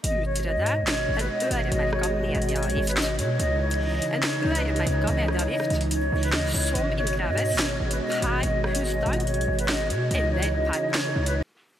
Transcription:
0.04 G#1 B2 G#3 F#4 D#5, closed hi-hat
0.25 C#5
0.36 closed hi-hat
0.46 D#5
0.56 G#2
0.66 closed hi-hat
0.82 G#1
0.87 C#5, snare, clap, closed hi-hat
1.09 G#1
1.19 B4, closed hi-hat
1.30 D#5
1.40 closed hi-hat
1.51 G#1 C#5, closed hi-hat
1.72 G#1 D#5, closed hi-hat
1.93 C#5, cross-stick
2.03 closed hi-hat
2.14 D#5
2.35 G#1, closed hi-hat
2.42 closed hi-hat
2.49 closed hi-hat
2.55 C#5, closed hi-hat
2.63 B1, closed hi-hat
2.70 closed hi-hat
2.77 G#1
2.87 B4, closed hi-hat
2.97 D#5, snare, clap
3.19 B2 C#5, closed hi-hat
3.39 C#2 C#3 E3 D#4 D#5, closed hi-hat
3.60 C#5
3.71 closed hi-hat
3.82 D#5
4.02 closed hi-hat
4.23 C#5, snare, clap, closed hi-hat
4.44 C#2
4.55 B4, closed hi-hat
4.65 D#5
4.76 closed hi-hat
4.86 C#2 C#5, closed hi-hat
5.07 C#2 D#5, closed hi-hat
5.28 C#5, cross-stick
5.39 closed hi-hat
5.49 D#5
5.60 cross-stick
5.70 C#2, closed hi-hat
5.81 closed hi-hat
5.91 C#5, closed hi-hat
6.12 C#2
6.23 B4, closed hi-hat
6.32 D#2 D#5, snare, clap
6.44 C#2
6.54 C#2 C#5, open hi-hat
6.75 G#1 B2 G#3 F#4 D#5, closed hi-hat
6.96 C#5
7.07 closed hi-hat
7.17 D#5
7.28 G#2
7.38 closed hi-hat
7.54 G#1
7.58 C#5, snare, clap, closed hi-hat
7.80 G#1
7.91 B4, closed hi-hat
8.01 D#5
8.12 closed hi-hat
8.22 G#1 C#5, closed hi-hat
8.43 G#1 D#5, closed hi-hat
8.64 C#5, cross-stick
8.75 closed hi-hat
8.85 D#5
9.06 G#1, closed hi-hat
9.13 closed hi-hat
9.20 closed hi-hat
9.27 C#5, closed hi-hat
9.34 B1, closed hi-hat
9.41 closed hi-hat
9.48 G#1
9.59 B4, closed hi-hat
9.68 D#5, snare, clap
9.90 B2 C#5, closed hi-hat
10.11 C#2 C#3 E3 D#4 D#5, closed hi-hat
10.31 C#5
10.43 closed hi-hat
10.53 D#5
10.73 closed hi-hat
10.94 C#5, snare, clap, closed hi-hat
11.16 C#2
11.26 B4, closed hi-hat
11.37 D#5

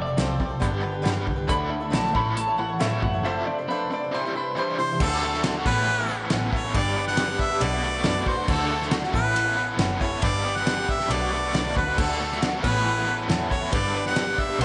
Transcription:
Already playing: F1 F2 C3
0.02 D5
0.06 C4 A4 D5
0.17 C2 F2 C3 F3 A3 C4 A4 C5 D5, snare, closed hi-hat
0.39 F2 C3 A3 C4 A4 D5, kick
0.49 C4 A4 D5
0.60 G1 G2 D3 G3 B3 D4 G4 B4, kick, closed hi-hat
0.71 D4 G4 B4
0.81 G2 D3 B3 D4 G4 B4
0.92 D4 G4 B4
1.02 G2 D3 G3 B3 D4 G4 B4, snare, closed hi-hat
1.14 D4 G4 B4
1.26 C2 G2 D3, kick
1.36 D4 G4 B4
1.47 D2 D3 F#3 A3 D4 E4 A4 B5, kick, closed hi-hat
1.70 D3 A3
1.80 A3 D4 E4 A4
1.90 A#1 D3 F#3 A3 D4 E4 A4, snare, closed hi-hat
1.94 A5
2.05 snare
2.14 A1 A2 E3 A3 E4 A4 C#5 B5, kick
2.37 A2 E3 A5, closed hi-hat
2.47 A3 E4 A4 C#5
2.57 A2 E3 A3 E4 A4 C#5 F#5
2.68 A3 E4 A4 C#5
2.79 A2 E3 A3 E4 A4 C#5 E5, snare, closed hi-hat
2.90 A3 E4 A4 C#5
3.02 F#1 A2 E3 F#5, kick
3.13 A3 E4 A4 C#5
3.24 F2 C3 F3 A3 D4 A4 C5 E5
3.47 F2 C3 D5
3.58 D4 A4 C5
3.68 F2 C3 F3 A3 D4 A4 B4 C5
3.90 F2 C3 A3 D4 A4 C5 D5
4.03 D4 A4 C5
4.14 C3 E3 G3 D4 E4 C5
4.25 G3 D4 E4 C5
4.34 C3 E3 G3 D4 E4 B4 C5
4.57 C3 E3 G3 D4 E4 C5
4.70 G3 D4 E4 C5
4.78 C3 E3 C5
4.92 G3 D4 E4 C5
5.00 D2 D3 A3 D4 A4, kick, crash
5.04 F#4
5.24 A3 D4 F#4 A4
5.34 snare
5.44 D3 A3 D4 F#4 A4, snare, ride bell
5.56 D4 F#4 A4
5.66 A1 A2 E3 B3 C#4 E4 A4 B4, kick, crash
5.87 E3
5.98 B3 C#4 E4 A4
6.10 B3 C#4 E4 A4
6.30 A1 A2 E3 B3 C#4 E4 A4, snare, ride bell
6.52 B3 C#4 E4 A4 C#5, kick
6.64 B3 C#4 E4 A4
6.73 G1 G2 G3 D4 G4 B4 D5, kick, ride bell
6.96 G3 B3 D4 G4
7.00 B4
7.08 F#5, snare
7.17 G3 D4 G4 B4, snare, ride bell
7.28 D4 G4 B4
7.39 D4 E5, kick
7.49 D4 G4 B4
7.61 B1 B2 F#3 A3 D4 F#4 B4 D5, ride bell
7.72 A3 D4 F#4 B4
7.82 A3 D4 F#4 B4
8.04 F#2 B2 F#3 A3 D4 F#4 B4, snare, ride bell
8.25 A3 D4 F#4 B4 C5, kick
8.36 A3 D4 F#4 B4
8.47 D2 D3 A3 D4 F#4 A4, kick, crash
8.69 A3 D4 F#4 A4
8.82 snare
8.90 D3 A3 D4 F#4 A4, snare, ride bell
9.03 D4 F#4 A4, snare
9.13 A1 A2 E3 B3 C#4 E4 A4 B4, kick
9.36 E3, ride bell
9.45 B3 C#4 E4 A4
9.56 B3 C#4 E4 A4
9.78 F#1 A2 E3 B3 C#4 E4 A4, snare, ride bell
9.99 B3 C#4 E4 A4 C#5, kick
10.11 B3 C#4 E4 A4
10.22 G1 G2 G3 D4 G4 B4 D5, kick, ride bell
10.44 G3 B3 D4 G4 B4
10.56 F#5, snare
10.66 G3 D4 G4 B4, snare, ride bell
10.78 D4 G4 B4
10.88 D4 E5, kick
10.98 D4 G4 B4, snare
11.09 B1 B2 F#3 A3 D4 F#4 B4 D5, ride bell
11.20 A3 D4 F#4 B4
11.30 A3 D4 F#4 B4
11.53 B1 B2 F#3 A3 D4 F#4 B4, snare, ride bell
11.75 D2 A3 D4 F#4 B4, kick
11.86 A3 D4 F#4 B4
11.97 D2 D3 A3 D4 F#4 A4, kick, crash
12.18 A3 D4 F#4 A4
12.32 snare
12.42 D3 A3 D4 F#4 A4, snare, ride bell
12.52 D4 F#4 A4
12.62 A1 A2 E3 B3 C#4 E4 A4 B4, kick, crash
12.86 E3
12.97 B3 C#4 E4 A4
13.06 B3 C#4 E4 A4
13.28 E2 A2 E3 B3 C#4 E4 A4, snare, ride bell
13.48 B3 C#4 E4 A4 C#5, kick
13.61 B3 C#4 E4 A4
13.70 G1 G2 G3 D4 G4 B4, kick, ride bell
13.74 D5
13.94 G3 B3 D4 G4 B4
14.06 F#5, snare
14.16 G3 D4 G4 B4, snare, ride bell
14.25 D4 G4 B4
14.38 D4 E5, kick
14.49 D4 G4 B4
14.59 B1 B2 F#3 A3 D4, ride bell

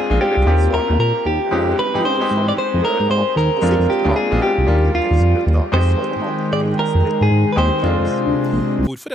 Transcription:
Already playing: G#3 C4 D4 F4 G#4
0.10 A#1 G#3 C4 D4 F4
0.21 G4
0.37 C2
0.46 D#2 A#3 C4 F4 G4
0.73 D#2 A#4
0.90 D#2
0.99 A#2 A#4
1.25 D#2 G4
1.51 F2 G#3 C4 D#4 G4
1.79 B4
1.94 G#2 G#3 C4 D#4 G4
2.05 C5
2.20 G#3 C4 D#4 G4
2.30 G#2
2.48 D5
2.58 C5
2.74 F2
2.85 A#4
3.00 G#2
3.09 G#2 C5
3.36 D#2 A#4
3.62 F2 G#3 C4 D4 F4
3.79 F2
3.90 G4
4.05 D2 G#3 C4 D4 F4
4.16 G#4
4.31 A#1 G#3 C4 D4 F4
4.42 G4
4.58 C2
4.67 D#2 G3 A#3 D4 F4
4.94 D#2 F4
5.11 D#2
5.20 F2
5.46 D#2
5.72 F2 D#3 G#3 C4 D#4 G4 C5 G5
6.16 G#2
6.52 G#2 D5
6.79 A#4
6.95 F2
7.21 G#2 G#4
7.31 G#2
7.52 G#3 C4 B4
7.57 D#2 D#4 G4 C5
7.82 F2 C3 G#3 C4 D4 F4
8.00 F2
8.26 D2
8.52 A#1
8.79 C2

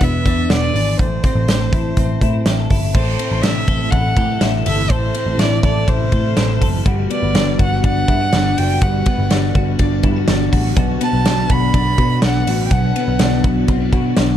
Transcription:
Already playing: E3 D4 G#4
0.01 E1 B3 E5, kick, closed hi-hat
0.25 E2 D4, kick, closed hi-hat
0.50 E1 F#4 D5, snare, closed hi-hat
0.61 G#4
0.74 G#1 D4, open hi-hat
0.99 A1 A2 C5, kick, closed hi-hat
1.23 C4, kick, closed hi-hat
1.35 A1
1.48 A1 G4, snare, closed hi-hat
1.60 A4
1.73 A1 E4, kick, closed hi-hat
1.97 A1 C4, kick, closed hi-hat
2.21 A2 E4, kick, closed hi-hat
2.46 A1 G4, snare, closed hi-hat
2.59 A4
2.70 G1 E4, kick, open hi-hat
2.94 A1 A2 C3 E3 A3 E4 A4 C5, kick, crash
3.19 C4, ride
3.32 A1
3.42 A1 D4 E5, snare, ride
3.56 E4
3.68 A1 A4, kick, ride
3.90 A1 E4 F#5, kick, ride
4.17 A2 G4, kick, ride
4.29 A4
4.41 A1 E4, snare, ride
4.66 G1 A4 E5, open hi-hat, ride
4.90 A1 A2 A4 C5, kick, ride
5.15 C4, ride
5.26 A1
5.38 A1 E4 D5, snare, ride
5.63 A1 A4 D5, kick, ride
5.88 A1 E4 C5, kick, ride
6.12 A2 A4, kick, ride
6.36 A1 D4, snare, ride
6.48 E4
6.61 F#1 A4, kick, open hi-hat, ride
6.85 G1 D3 G3 B3 F#4, kick, ride
7.10 B3 D5, ride
7.23 G1
7.34 G1 D4, snare, ride
7.59 G1 F#4 F#5, kick, ride
7.83 G1 D4 F#5, kick, ride
8.08 G2 E4, kick, ride
8.21 F#4
8.33 G1 D4, snare, ride
8.57 F#1 F#4 G5, open hi-hat, ride
8.81 G1 G3 F#4 F#5, kick, ride
9.06 B3, kick, ride
9.19 G1
9.30 G1 D4, snare, ride
9.55 G1 F#4, kick, ride
9.79 G1 D4, kick, ride
10.03 G2 E4, kick, ride
10.16 F#4
10.28 G1 D4, snare, ride
10.52 A1 F#4, kick, open hi-hat, ride
10.76 B1 B2 F#3 B3 F#4, kick, hi-hat pedal, ride
11.01 B3 A5, ride
11.13 B1
11.25 B1 D4, snare, ride
11.50 B1 F#4 B5, kick, ride
11.73 B1 D4, kick, ride
11.98 B2 F#4, kick, ride
12.22 B1 D4 F#5, snare, ride
12.47 A1 F#4, open hi-hat, ride
12.65 G5
12.71 B1 B2 E4 F#4 F#5, kick, ride
12.96 B3, ride
13.08 B1
13.19 B1 D4, snare, ride
13.44 B1 F#4, kick, ride
13.68 B1 C4, kick, ride
13.81 D4
13.93 B2 F#4, kick, ride
14.16 B1 D4, snare, ride

